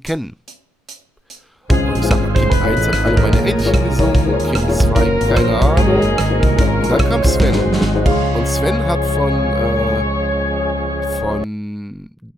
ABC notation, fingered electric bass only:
X:1
M:4/4
L:1/8
Q:"Swing" 1/4=147
K:Db
V:1 name="Fingered electric bass" clef=bass
z8 | D,, B,,, A,,,2 F,,, =A,,, ^G,,, A,,, | B,,, A,,, C,,2 D,, E,, _F,,, =F,,, | G,,, A,,, B,,, C,, A,,, G,,, A,,, C,, |
A,,, B,,, C,, D,, A,,, G,,, A,,, D,,- | D,,8- | D,,8 |]